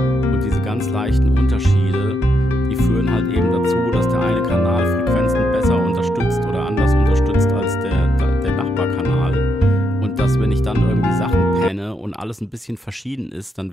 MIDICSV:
0, 0, Header, 1, 5, 480
1, 0, Start_track
1, 0, Tempo, 569260
1, 2351, Time_signature, 7, 2, 24, 8
1, 9851, End_track
2, 0, Start_track
2, 0, Title_t, "Celesta"
2, 0, Program_c, 0, 8
2, 9301, Note_on_c, 0, 80, 61
2, 9851, Note_off_c, 0, 80, 0
2, 9851, End_track
3, 0, Start_track
3, 0, Title_t, "Flugelhorn"
3, 0, Program_c, 1, 56
3, 0, Note_on_c, 1, 72, 72
3, 161, Note_off_c, 1, 72, 0
3, 2837, Note_on_c, 1, 70, 79
3, 3311, Note_on_c, 1, 72, 78
3, 3323, Note_off_c, 1, 70, 0
3, 3790, Note_off_c, 1, 72, 0
3, 3795, Note_on_c, 1, 74, 87
3, 4277, Note_on_c, 1, 72, 83
3, 4289, Note_off_c, 1, 74, 0
3, 4755, Note_on_c, 1, 70, 78
3, 4768, Note_off_c, 1, 72, 0
3, 5232, Note_off_c, 1, 70, 0
3, 5238, Note_on_c, 1, 68, 68
3, 5719, Note_on_c, 1, 67, 67
3, 5732, Note_off_c, 1, 68, 0
3, 5964, Note_on_c, 1, 70, 64
3, 5977, Note_off_c, 1, 67, 0
3, 6917, Note_off_c, 1, 70, 0
3, 9549, Note_on_c, 1, 70, 82
3, 9851, Note_off_c, 1, 70, 0
3, 9851, End_track
4, 0, Start_track
4, 0, Title_t, "Harp"
4, 0, Program_c, 2, 46
4, 0, Note_on_c, 2, 58, 62
4, 0, Note_on_c, 2, 60, 79
4, 0, Note_on_c, 2, 67, 78
4, 189, Note_off_c, 2, 58, 0
4, 193, Note_on_c, 2, 58, 62
4, 433, Note_off_c, 2, 67, 0
4, 436, Note_on_c, 2, 67, 62
4, 672, Note_off_c, 2, 60, 0
4, 675, Note_on_c, 2, 60, 62
4, 1146, Note_off_c, 2, 67, 0
4, 1150, Note_on_c, 2, 67, 57
4, 1385, Note_off_c, 2, 60, 0
4, 1388, Note_on_c, 2, 60, 65
4, 1627, Note_off_c, 2, 67, 0
4, 1631, Note_on_c, 2, 67, 65
4, 1869, Note_off_c, 2, 60, 0
4, 1873, Note_on_c, 2, 60, 78
4, 2109, Note_off_c, 2, 67, 0
4, 2112, Note_on_c, 2, 67, 59
4, 2345, Note_off_c, 2, 60, 0
4, 2348, Note_on_c, 2, 60, 66
4, 2590, Note_on_c, 2, 65, 59
4, 2827, Note_off_c, 2, 58, 0
4, 2830, Note_on_c, 2, 58, 57
4, 3071, Note_on_c, 2, 70, 62
4, 3308, Note_off_c, 2, 60, 0
4, 3312, Note_on_c, 2, 60, 71
4, 3549, Note_off_c, 2, 65, 0
4, 3552, Note_on_c, 2, 65, 59
4, 3790, Note_off_c, 2, 60, 0
4, 3793, Note_on_c, 2, 60, 57
4, 4032, Note_on_c, 2, 68, 61
4, 4083, Note_off_c, 2, 67, 0
4, 4267, Note_off_c, 2, 58, 0
4, 4270, Note_on_c, 2, 58, 59
4, 4506, Note_off_c, 2, 68, 0
4, 4510, Note_on_c, 2, 68, 58
4, 4744, Note_off_c, 2, 58, 0
4, 4748, Note_on_c, 2, 58, 62
4, 4860, Note_off_c, 2, 70, 0
4, 5228, Note_on_c, 2, 79, 73
4, 5279, Note_off_c, 2, 68, 0
4, 5679, Note_off_c, 2, 65, 0
4, 5709, Note_on_c, 2, 62, 79
4, 5949, Note_on_c, 2, 67, 66
4, 6186, Note_off_c, 2, 58, 0
4, 6190, Note_on_c, 2, 58, 74
4, 6323, Note_off_c, 2, 60, 0
4, 6426, Note_on_c, 2, 70, 69
4, 6537, Note_off_c, 2, 79, 0
4, 6668, Note_on_c, 2, 60, 76
4, 6907, Note_off_c, 2, 67, 0
4, 6910, Note_on_c, 2, 67, 69
4, 7144, Note_off_c, 2, 62, 0
4, 7148, Note_on_c, 2, 62, 60
4, 7387, Note_off_c, 2, 70, 0
4, 7390, Note_on_c, 2, 70, 64
4, 7627, Note_off_c, 2, 60, 0
4, 7631, Note_on_c, 2, 60, 76
4, 7864, Note_off_c, 2, 70, 0
4, 7867, Note_on_c, 2, 70, 57
4, 8104, Note_off_c, 2, 58, 0
4, 8108, Note_on_c, 2, 58, 61
4, 8586, Note_off_c, 2, 67, 0
4, 8589, Note_on_c, 2, 67, 76
4, 9061, Note_off_c, 2, 60, 0
4, 9065, Note_on_c, 2, 60, 79
4, 9306, Note_on_c, 2, 65, 64
4, 9508, Note_off_c, 2, 62, 0
4, 9547, Note_off_c, 2, 58, 0
4, 9550, Note_on_c, 2, 58, 67
4, 9656, Note_off_c, 2, 70, 0
4, 9790, Note_on_c, 2, 70, 69
4, 9851, Note_off_c, 2, 58, 0
4, 9851, Note_off_c, 2, 60, 0
4, 9851, Note_off_c, 2, 65, 0
4, 9851, Note_off_c, 2, 67, 0
4, 9851, Note_off_c, 2, 70, 0
4, 9851, End_track
5, 0, Start_track
5, 0, Title_t, "Upright bass"
5, 0, Program_c, 3, 32
5, 0, Note_on_c, 3, 36, 76
5, 317, Note_off_c, 3, 36, 0
5, 433, Note_on_c, 3, 43, 78
5, 796, Note_off_c, 3, 43, 0
5, 911, Note_on_c, 3, 36, 81
5, 1275, Note_off_c, 3, 36, 0
5, 1390, Note_on_c, 3, 43, 86
5, 1754, Note_off_c, 3, 43, 0
5, 1869, Note_on_c, 3, 36, 82
5, 2233, Note_off_c, 3, 36, 0
5, 2350, Note_on_c, 3, 34, 82
5, 2714, Note_off_c, 3, 34, 0
5, 2830, Note_on_c, 3, 41, 68
5, 3194, Note_off_c, 3, 41, 0
5, 3305, Note_on_c, 3, 34, 85
5, 3671, Note_off_c, 3, 34, 0
5, 3785, Note_on_c, 3, 41, 80
5, 4151, Note_off_c, 3, 41, 0
5, 4265, Note_on_c, 3, 34, 75
5, 4631, Note_off_c, 3, 34, 0
5, 4750, Note_on_c, 3, 41, 88
5, 5114, Note_off_c, 3, 41, 0
5, 5226, Note_on_c, 3, 34, 88
5, 5592, Note_off_c, 3, 34, 0
5, 5711, Note_on_c, 3, 36, 91
5, 6075, Note_off_c, 3, 36, 0
5, 6192, Note_on_c, 3, 43, 72
5, 6555, Note_off_c, 3, 43, 0
5, 6668, Note_on_c, 3, 36, 84
5, 7033, Note_off_c, 3, 36, 0
5, 7145, Note_on_c, 3, 43, 74
5, 7511, Note_off_c, 3, 43, 0
5, 7629, Note_on_c, 3, 36, 80
5, 7993, Note_off_c, 3, 36, 0
5, 8104, Note_on_c, 3, 43, 88
5, 8470, Note_off_c, 3, 43, 0
5, 8586, Note_on_c, 3, 36, 90
5, 8951, Note_off_c, 3, 36, 0
5, 9069, Note_on_c, 3, 34, 98
5, 9433, Note_off_c, 3, 34, 0
5, 9547, Note_on_c, 3, 41, 77
5, 9851, Note_off_c, 3, 41, 0
5, 9851, End_track
0, 0, End_of_file